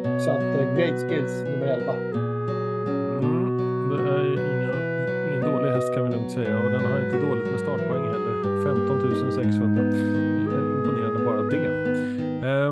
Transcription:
X:1
M:3/4
L:1/16
Q:1/4=58
K:B
V:1 name="Clarinet"
c3 B3 A2 G4 | F4 B4 d3 z | B3 A3 G2 =G4 | D4 G4 B3 z |]
V:2 name="Nylon-string guitar" clef=bass
(3B,,2 F,2 F2 (3F,2 E,2 F,2 (3A,,2 F,2 [F,C]2 | (3B,,2 F,2 F2 (3F,2 E,2 F,2 (3B,2 F2 F,2 | (3G,,2 F,2 F2 (3F,2 E,2 F,2 (3=G,,2 A,2 [A,D]2 | (3G,,2 B,2 D,2 (3B,2 A,2 B,2 (3D,2 B,2 D,2 |]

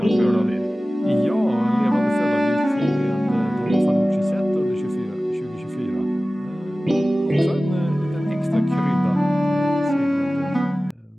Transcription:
X:1
M:4/4
L:1/16
Q:"Swing 16ths" 1/4=66
K:Edor
V:1 name="Bass clarinet"
z4 G, A, B,2 D3 C3 B,2 | G,4 z12 | z4 ^G, A, B,2 D3 C3 B,2 |]
V:2 name="FM electric piano"
[G,A,B,DF]12 [D,G,A,B,EF]4 | [E,G,B,DF]12- [E,G,B,DF]2 [E,G,B,DG]2 | [D,F,^G,B,E]16 |]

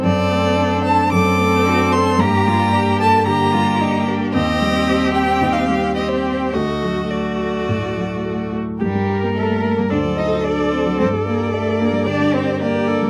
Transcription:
X:1
M:4/4
L:1/16
Q:1/4=111
K:Gm
V:1 name="Violin"
d6 a2 d'6 c'2 | b6 a2 b6 z2 | e6 g3 f3 e c3 | e4 d8- d2 z2 |
G4 A3 B d2 e2 d4 | c2 B2 A2 B2 d2 c2 B4 |]
V:2 name="Violin"
A8 A8 | G8 G8 | G12 G4 | ^F4 F8- F2 z2 |
B8 c4 d2 c2 | d12 d4 |]
V:3 name="Cello"
C4 D4 A4 ^F2 A2 | G2 F2 G2 A2 G2 F2 E2 D2 | C4 G4 E2 G6 | ^F12- F2 z2 |
G,4 A,3 B, D2 E2 D4 | C2 B,2 A,2 B,2 D2 C2 B,4 |]
V:4 name="Viola"
C8 C8 | B,8 B,8 | C12 C4 | A,4 A,8- A,2 z2 |
G2 B6 A8- | A8 G4 G2 A2 |]
V:5 name="Grand piano"
^F,,2 A,2 D2 c2 F,,2 A,2 D2 c2 | G,,2 G,2 D2 B2 D,2 G,2 D2 B2 | E,,2 G,2 C2 G2 E,,2 G,2 C2 G2 | D,,2 ^F,2 A,2 A2 A,,2 F,2 A,2 A2 |
G,, G, G B, B G B, G, D,, ^F, A ^F c A C F, | G,, G, B G d B D G, D, G, B G d B D G, |]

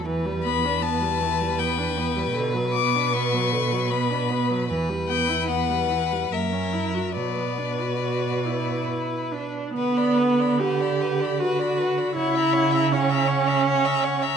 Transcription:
X:1
M:3/4
L:1/16
Q:1/4=76
K:Bm
V:1 name="Violin"
z2 b2 a4 g4 | z2 d'2 c'4 b4 | z2 g2 f4 e4 | d8 z4 |
f b f b f b f b f b f b | f ^a f a f a f a f a f a |]
V:2 name="Violin"
B12- | B12 | B8 ^A4 | B8- B3 z |
B d B d B d B d B d B d | c e c e c e c e c e c e |]
V:3 name="Viola"
E, G, B, D B, G, E, G, B, D B, G, | D, F, B, D B, F, D, F, B, D B, F, | E, G, B, E B, G, E, G, ^A, C E F | F, B, D F F2 E4 D2 |
B,4 G4 F4 | E4 C8 |]
V:4 name="Cello" clef=bass
E,,12 | B,,12 | E,,8 F,,4 | B,,8- B,,3 z |
D,12 | C,12 |]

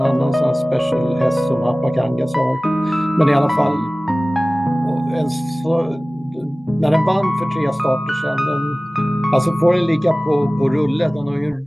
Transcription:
X:1
M:4/4
L:1/16
Q:"Swing 16ths" 1/4=104
K:B
V:1 name="Reed electric piano"
c B d3 c B2 c B4 z3 | b2 d'2 e'2 c'2 b4 a2 g2- | g8- g2 z6 | b2 c'4 d'2 f'2 d'4 d'2 |
c'6 b8 z2 |]
V:2 name="Reed electric piano" clef=bass
[C,E,B,]6 [C,E,B,]2 z8 | z2 [E,G,D]8- [E,G,D]2 [G,,F,^B,]2 z2 | [C,E,B,]6 z8 [B,,D,G,]2 | z12 z2 [B,,D,G,]2- |
[B,,D,G,]8 [B,,D,G,]2 z6 |]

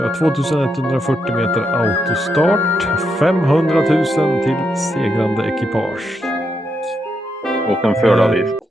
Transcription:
X:1
M:3/4
L:1/16
Q:1/4=148
K:Bbdor
V:1 name="Flute"
f'2 d'2 b4 d'4 | [K:Fm] f'6 a'2 g'4 | f'6 d'2 z4 | =e2 f2 g4 b4 |
a4 g4 z4 | f2 g2 a4 b2 c'2- | c'2 g2 =e6 z2 |]
V:2 name="Oboe"
d2 d2 d2 d2 d2 d2 | [K:Fm] f d f d f d f d f d f d | B d B d B d B d B d B d | c4 c4 B4 |
c4 c6 z2 | A2 z8 z2 | G2 z8 z2 |]
V:3 name="Clarinet"
F2 F2 F2 F2 F2 F2 | [K:Fm] F A F A F A F A F A F A | G F G F G F G F G F G F | =E4 E4 F4 |
=E4 E6 z2 | z4 c4 A4 | =e4 c4 G4 |]
V:4 name="French horn" clef=bass
F,2 F,2 F,2 F,2 F,2 F,2 | [K:Fm] F, A, F, A, F, A, F, A, F, A, F, A, | F, G, F, G, F, G, F, G, F, G, F, G, | G,4 G,4 F,4 |
G,4 C2 B,2 A,2 G,2 | C2 z8 z2 | C2 z8 z2 |]
V:5 name="Bassoon" clef=bass
D,2 D,2 D,2 D,2 D,2 D,2 | [K:Fm] D,12 | B,,12 | C,8 D,4 |
C,8- C,2 z2 | F,,4 z8 | =E,,4 z8 |]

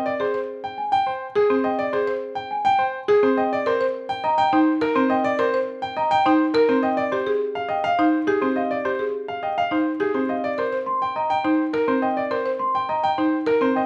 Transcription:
X:1
M:3/4
L:1/16
Q:1/4=104
K:Eb
V:1 name="Celesta"
z4 z a g z4 g | z4 z a g z4 g | z4 z b g z4 g | z4 z b g z4 g |
z4 z g f z4 f | z4 z g f z4 f | z3 c' z b g z4 g | z3 c' z b g z4 g |]
V:2 name="Grand piano"
d c z2 g z g c z A c e | d c z2 g z g c z A c e | d c z2 g e g c z B c e | d c z2 g e g c z B c e |
d c z2 f e f c z A c e | d c z2 f e f c z A c e | d c z2 g e g c z B c e | d c z2 g e g c z B c e |]
V:3 name="Marimba"
z A c z6 A C z | z A c z6 A C z | z B c z4 E z B C z | z B c z4 E z B C z |
z G A z4 E z G C z | z G A z4 E z G C z | z B c z4 E z B C z | z B c z4 E z B C z |]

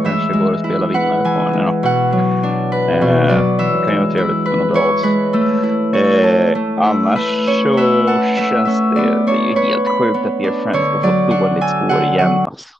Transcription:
X:1
M:3/4
L:1/8
Q:1/4=101
K:A
V:1 name="Harp"
e3 f g2 | f3 z2 d | e2 z2 c B | A4- A z |
B c e f e e | d c B3 z | c d f g f f |]
V:2 name="Harp"
[E,G,B] G, E B E, G, | B,, F, D B B,, F, | E, G, E B E, G, | A, E c a A, E |
A, C B a A, C | B, D c b B, D | D, F, D A D, F, |]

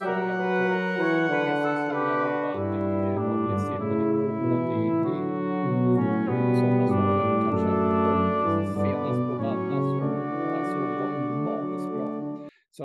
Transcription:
X:1
M:4/4
L:1/8
Q:1/4=96
K:Glyd
V:1 name="Trumpet"
f6 B2 | z8 | z8 | [K:D] A2 d2 d2 c2 |
d6- d z |]
V:2 name="Trumpet"
^A B A c B =A G F | E2 D2 E E3 | F3 C B,2 D2 | [K:D] D4 B, z C2 |
F6- F z |]
V:3 name="Euphonium" clef=bass
F,3 E, D,2 D,2 | G,3 D, C,2 E,2 | F,4 G,4 | [K:D] A,3 E, D, z F,2 |
A, E, F, G, A, F, A, D |]
V:4 name="Bass trombone" clef=bass
z8 | G,,2 A,, G,, A,,2 B,, A,, | D,2 B,, A,, B,,2 G,, A,, | [K:D] F,,2 F,, G,, G,, B,, A,, C, |
D,6- D, z |]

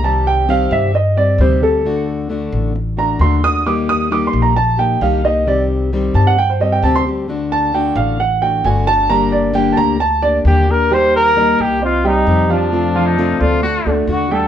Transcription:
X:1
M:4/4
L:1/16
Q:1/4=132
K:Cdor
V:1 name="Grand piano"
a2 g2 f2 =e2 _e2 d2 c2 A2- | A2 z8 b2 c'2 e'2 | d'2 e'2 (3d'2 c'2 b2 a2 g2 f2 e2 | d2 z4 a ^f g c e g a c' z2 |
z2 a2 g2 f2 ^f2 g2 _a2 =a2 | b2 d2 g2 [ab]2 a2 d2 z4 | [G,Gg]4 [B,Be]4 [Cce]2 [G,Gg]4 [F,Ff]2- | [F,Ff]2 [F,Ff]4 [A,Ad]4 [A,Ad]4 [G,Gg]2 |]
V:2 name="Flugelhorn"
z16 | z16 | z16 | z16 |
z16 | z12 G2 B2 | c2 B4 G2 F2 E4 D2- | D8- D2 z2 ^F2 A2 |]
V:3 name="Trumpet"
z16 | z16 | z16 | z16 |
z16 | z16 | z16 | z2 F E3 F2 ^F3 z4 z |]
V:4 name="Steel-string acoustic guitar"
[C,E,G,CG]4 [C,E,G,CG]4 z2 [G,CG]2 [C,E,G,CG]2 [G,CG]2 | [D,A,D^F]4 [D,A,DF]4 z2 [A,DF]2 [D,A,DF]2 [A,DF]2 | [E,G,B,EG]4 [E,G,B,EG]4 z2 [B,EG]2 [E,G,B,EG]2 [B,EG]2 | [C,E,G,CG]4 [C,E,G,CG]4 z2 [G,CG]2 [C,E,G,CG]2 [G,CG]2 |
[D,A,D^F]4 [D,A,DF]4 z2 [A,DF]2 [D,A,DF]2 [A,DF]2 | [D,G,B,DG]4 [D,G,B,DG]4 z2 [B,DG]2 [D,G,B,DG]2 [B,DG]2 | [E,G,B,EG]4 [E,G,B,EG]4 z2 [G,CG]2 [C,E,G,CG]2 [G,CG]2 | [C,F,A,CF]4 [C,F,A,CF]4 z2 [A,D^F]2 [D,A,DF]2 [A,DF]2 |]
V:5 name="Upright bass" clef=bass
C,,6 G,,6 D,,4- | D,,6 A,,,6 E,,4- | E,,6 B,,,6 C,,4- | C,,6 G,,6 D,,4- |
D,,6 A,,,6 G,,,4- | G,,,6 D,,6 E,,4- | E,,6 C,,6 F,,4- | F,,6 D,,4 D,,2 E,,4 |]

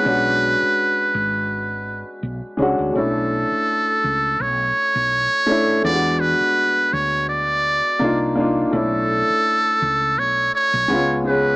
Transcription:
X:1
M:4/4
L:1/16
Q:"Swing 16ths" 1/4=83
K:Bdor
V:1 name="Muted trumpet"
B12 z4 | A8 c8 | d2 B4 c2 d6 z2 | A8 c2 c4 B2 |]
V:2 name="Upright piano"
[G,CDF]8 z6 [G,CDF]2 | [A,CDE]8 z6 [A,CDE]2 | [G,B,D^EF]8 z4 [_B,D_E=F]2 [B,DEF]2 | [A,CDE]8 z4 [G,B,C^E]2 [G,B,CG]2 |]
V:3 name="Fretless electric bass" clef=bass
B,,,3 z3 G,,,4- G,,, z B,,, z C,, D,, | B,,,3 z3 C,,2 B,,,2 z B,,,2 z3 | E,,3 z3 D,,4- D,, z =C,,4 | B,,,3 z3 C,,2 B,,,2 z B,,, C,,4 |]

